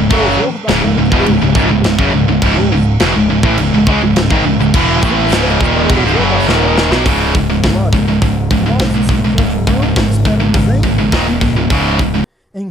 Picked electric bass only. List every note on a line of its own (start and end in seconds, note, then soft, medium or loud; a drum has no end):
0.10 0.38 F#1 medium
0.40 muted picked electric bass stroke soft
0.69 0.82 C#1 medium
0.84 0.97 C#1 medium
0.98 1.11 C#1 medium
1.12 1.25 E1 medium
1.27 1.40 C#1 medium
1.42 1.54 C#1 medium
1.55 1.69 C#1 loud
1.70 1.84 C#1 medium
1.84 1.98 C#1 medium
1.99 2.12 F#1 loud
2.13 2.27 C#1 medium
2.27 2.41 C#1 medium
2.42 2.56 C#1 loud
2.58 2.71 C#1 medium
2.72 2.99 C#1 medium
3.01 3.14 E1 medium
3.15 3.28 C#1 medium
3.30 3.43 C#1 medium
3.43 3.57 A1 medium
3.58 3.72 C#1 medium
3.73 3.86 C#1 medium
3.87 4.00 C#2 loud
4.02 4.15 C#1 medium
4.16 4.30 C#1 medium
4.31 4.44 G#1 loud
4.45 4.58 C#1 medium
4.59 4.73 C#1 medium
4.74 5.01 E1 medium
5.03 5.30 A1 loud
5.31 5.58 C#1 medium
5.61 5.88 D#1 medium
5.89 6.03 E1 medium
6.04 6.18 C#1 medium
6.18 6.46 F#1 loud
6.48 6.88 D#1 medium
6.91 7.05 B1 medium
7.06 7.60 C#1 medium
7.64 8.18 C#1 medium
8.22 8.49 C#1 medium
8.51 8.78 C#1 medium
8.80 9.34 B1 medium
9.38 9.65 C#1 medium
9.67 9.94 C#1 medium
9.96 10.51 G#1 medium
10.54 11.09 G#1 medium
11.12 11.39 D#1 medium
11.41 11.69 C#1 medium
11.70 12.24 C#1 medium